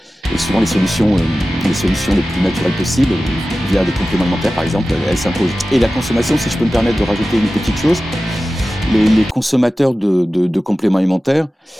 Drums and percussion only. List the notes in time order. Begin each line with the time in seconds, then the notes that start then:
0.25 kick, ride
0.48 ride
0.70 snare, ride
0.94 ride
1.18 kick, ride
1.40 kick, ride
1.64 snare, ride
1.88 kick, ride
2.11 kick, ride
2.34 ride
2.56 snare, ride
2.80 ride
3.04 kick, ride
3.27 kick, ride
3.50 snare, ride
3.73 kick, ride
3.87 snare
3.96 kick, crash
4.20 ride
4.44 snare, ride
4.67 ride
4.90 kick, ride
5.12 kick, ride
5.35 snare, ride
5.58 ride
5.72 snare
5.81 kick, ride
6.05 ride
6.28 snare, ride
6.51 ride
6.75 kick, ride
6.98 kick, ride
7.22 snare
7.33 snare
7.45 snare
7.57 snare
7.67 kick, crash
7.89 ride
8.12 snare, ride
8.36 ride
8.59 kick, ride
8.82 kick, ride
9.06 snare, ride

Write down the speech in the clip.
Et souvent, les solutions, les solutions les plus naturelles possibles, via des compléments alimentaires, par exemple, elles, s'imposent. Et la consommation, si je peux me permettre de rajouter une petite chose, les, les consommateurs de, de, de, compléments alimentaires